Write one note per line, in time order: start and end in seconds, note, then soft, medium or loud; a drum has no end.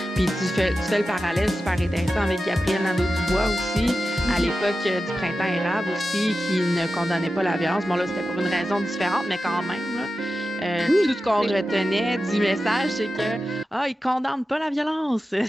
0.00 0.19 G#3 medium
0.00 0.19 C4 medium
0.00 0.19 F#4 medium
0.00 0.19 A#4 medium
0.00 0.24 D#5 loud
0.16 0.25 A#1 loud
0.16 kick loud
0.16 closed hi-hat medium
0.16 shaker medium
0.27 0.58 C3 medium
0.27 0.58 G#3 medium
0.27 0.43 C4 medium
0.27 0.44 F#4 medium
0.27 0.58 F#4 medium
0.27 0.44 G#4 medium
0.27 0.44 A#4 medium
0.27 0.58 A#4 medium
0.27 0.90 C#5 loud
0.27 snare loud
0.27 closed hi-hat medium
0.27 shaker medium
0.46 shaker medium
0.57 0.81 C#2 loud
0.57 1.33 F3 medium
0.57 1.33 C#4 medium
0.57 1.34 D#4 medium
0.57 1.34 C#5 medium
0.57 kick medium
0.57 closed hi-hat medium
0.76 0.86 C#4 medium
0.76 0.86 D#4 medium
0.76 0.86 F4 medium
0.76 0.86 C5 medium
0.76 closed hi-hat medium
0.76 shaker soft
0.87 1.18 A#4 medium
0.87 snare medium
0.87 closed hi-hat medium
0.87 shaker medium
1.06 1.16 C#4 medium
1.06 1.16 D#4 medium
1.06 1.16 F4 medium
1.06 1.16 C5 medium
1.06 shaker soft
1.18 1.26 D#2 soft
1.18 1.74 G#4 medium
1.18 closed hi-hat medium
1.18 shaker soft
1.36 1.45 D#2 medium
1.36 kick loud
1.36 closed hi-hat medium
1.36 shaker medium
1.47 1.99 F3 medium
1.47 1.99 C#4 medium
1.47 1.99 D#4 medium
1.47 1.99 C5 medium
1.47 snare medium
1.47 closed hi-hat medium
1.47 shaker medium
1.66 1.75 D#2 medium
1.66 shaker soft
1.78 1.92 F2 medium
1.78 kick medium
1.78 closed hi-hat medium
1.96 2.05 E2 medium
1.96 snare medium
1.96 closed hi-hat medium
1.96 shaker medium
2.07 2.30 D#2 loud
2.07 2.59 F#3 medium
2.07 2.36 D#4 loud
2.07 2.59 D#4 medium
2.07 2.36 F4 medium
2.07 2.59 F4 medium
2.07 2.36 F#4 medium
2.07 2.36 C#5 loud
2.07 2.59 C#5 medium
2.07 kick loud
2.07 closed hi-hat medium
2.07 shaker medium
2.26 shaker soft
2.38 2.70 D#5 loud
2.38 closed hi-hat medium
2.38 shaker soft
2.56 2.65 F#2 medium
2.56 kick loud
2.56 closed hi-hat medium
2.56 shaker medium
2.67 3.19 F#3 medium
2.67 2.83 D#4 medium
2.67 3.19 D#4 medium
2.67 2.84 F4 medium
2.67 3.19 F4 medium
2.67 2.84 F#4 medium
2.67 2.84 C#5 medium
2.67 3.00 C#5 loud
2.67 3.19 C#5 medium
2.67 snare loud
2.67 closed hi-hat medium
2.67 shaker medium
2.86 shaker medium
2.98 3.21 D#2 loud
2.98 3.82 F5 loud
2.98 kick medium
2.98 closed hi-hat medium
3.16 3.26 D#4 medium
3.16 3.26 F4 medium
3.16 3.26 F#4 medium
3.16 3.26 C#5 medium
3.16 closed hi-hat medium
3.16 shaker soft
3.27 3.51 F1 loud
3.27 3.79 G#3 medium
3.27 3.79 D#4 medium
3.27 3.79 F4 medium
3.27 3.79 C5 medium
3.27 snare medium
3.27 closed hi-hat medium
3.27 shaker medium
3.46 shaker medium
3.58 3.66 F1 soft
3.58 3.73 D#4 medium
3.58 3.74 F4 medium
3.58 3.74 G#4 medium
3.58 3.74 C5 medium
3.58 closed hi-hat medium
3.58 shaker soft
3.76 3.85 F1 medium
3.76 kick loud
3.76 closed hi-hat medium
3.76 shaker medium
3.83 3.89 E5 medium
3.87 4.39 G#3 medium
3.87 4.39 D#4 medium
3.87 4.39 F4 medium
3.87 4.39 C5 medium
3.87 4.49 F5 loud
3.87 snare medium
3.87 closed hi-hat medium
3.87 shaker medium
4.06 shaker soft
4.18 4.32 F1 medium
4.18 4.33 D#4 medium
4.18 4.34 F4 medium
4.18 4.34 G#4 medium
4.18 4.34 C5 medium
4.18 kick medium
4.18 closed hi-hat medium
4.36 4.45 A1 medium
4.36 snare medium
4.36 closed hi-hat medium
4.36 shaker medium
4.47 4.99 G#3 medium
4.47 4.76 C4 loud
4.47 4.99 C4 medium
4.47 4.76 F#4 medium
4.47 4.99 F#4 medium
4.47 4.76 G#4 medium
4.47 4.76 A#4 loud
4.47 4.99 A#4 medium
4.47 5.09 D#5 loud
5.07 5.38 C3 medium
5.07 5.38 G#3 medium
5.07 5.23 C4 medium
5.07 5.24 F#4 medium
5.07 5.38 F#4 medium
5.07 5.24 G#4 medium
5.07 5.24 A#4 medium
5.07 5.38 A#4 medium
5.07 5.67 C#5 medium
5.37 6.13 F3 medium
5.37 6.13 C#4 medium
5.37 6.14 D#4 medium
5.37 6.14 C#5 medium
5.56 5.66 C#4 medium
5.56 5.66 D#4 medium
5.56 5.66 F4 medium
5.56 5.66 C5 medium
5.68 5.96 C#5 medium
5.86 5.96 C#4 medium
5.86 5.96 D#4 medium
5.86 5.96 F4 medium
5.86 5.96 C5 medium
5.98 6.30 C#5 loud
6.27 6.79 F3 medium
6.27 6.79 C#4 medium
6.27 6.79 D#4 medium
6.27 6.60 C5 loud
6.27 6.79 C5 medium
6.58 7.30 A#4 loud
6.87 7.13 F#3 medium
6.87 7.13 C#4 medium
6.87 7.13 D#4 medium
6.87 7.14 F4 medium
6.87 7.14 A#4 medium
7.17 7.43 F#3 medium
7.17 7.43 C#4 medium
7.17 7.43 D#4 medium
7.17 7.44 F4 medium
7.17 7.44 A#4 medium
7.28 7.39 F4 medium
7.37 7.80 F#4 medium
7.47 7.99 F#3 medium
7.47 7.99 C#4 medium
7.47 7.99 D#4 medium
7.47 7.99 A#4 medium
7.47 7.99 F5 medium
7.78 8.38 G#4 loud
8.08 8.33 G#3 medium
8.08 8.33 C4 medium
8.08 8.34 D#4 medium
8.08 8.34 F4 medium
8.08 8.34 C5 medium
8.38 9.24 G#3 medium
8.38 9.24 C4 medium
8.38 9.24 D#4 medium
8.38 9.24 F4 medium
8.38 9.24 C5 loud
8.38 8.65 C#5 loud
8.64 8.73 D#5 medium
8.72 8.85 C#5 medium
8.83 8.93 C5 medium
8.91 8.98 C#5 loud
8.99 9.31 C#5 loud
9.29 9.61 C5 loud
9.46 10.16 G#3 medium
9.46 10.16 C4 medium
9.46 10.16 D#4 medium
9.46 10.16 F#4 medium
9.46 10.16 A#4 medium
9.59 10.20 A#4 loud
10.18 11.16 G#3 medium
10.18 11.16 C#4 medium
10.18 11.16 D#4 medium
10.18 11.17 F4 medium
10.18 10.62 C5 loud
10.18 11.17 C5 medium
10.79 11.34 C5 loud
11.38 11.63 G#3 medium
11.38 11.63 C#4 medium
11.38 11.64 D#4 medium
11.38 11.64 F4 medium
11.38 11.64 C5 loud
11.68 11.93 F#3 medium
11.68 11.93 C#4 medium
11.68 11.94 D#4 medium
11.68 11.94 F4 medium
11.68 12.19 A#4 medium
11.68 11.94 A#4 medium
11.98 12.23 F#3 medium
11.98 12.23 C#4 medium
11.98 12.24 D#4 medium
11.98 12.24 F4 medium
11.98 12.24 A#4 medium
12.17 12.30 C#5 medium
12.28 12.79 F#3 medium
12.28 12.79 C#4 medium
12.28 12.79 D#4 medium
12.28 12.79 F4 medium
12.28 12.79 A#4 medium
12.28 12.58 D#5 medium
12.58 13.14 C5 loud
12.88 13.13 G#3 medium
12.88 13.13 C4 medium
12.88 13.14 D#4 medium
12.88 13.14 F4 medium
12.88 13.14 C5 medium
13.18 13.63 C3 medium
13.18 13.63 G#3 medium
13.18 13.63 D#4 medium
13.18 13.63 F4 medium
13.18 13.32 C#5 loud
13.18 13.63 D#5 medium
13.49 13.63 C5 loud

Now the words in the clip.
Puis tu fais tu fais le parallèle super intéressant avec Gabriel Nadeau-Dubois aussi, à l'époque euh, du printemps érable aussi, qui ne condamnait pas la violence. Bon là, c'était pour une raison différente, mais quand même là. tout ce qu'on retenait du message, c'est que ah, il condamne pas la violence.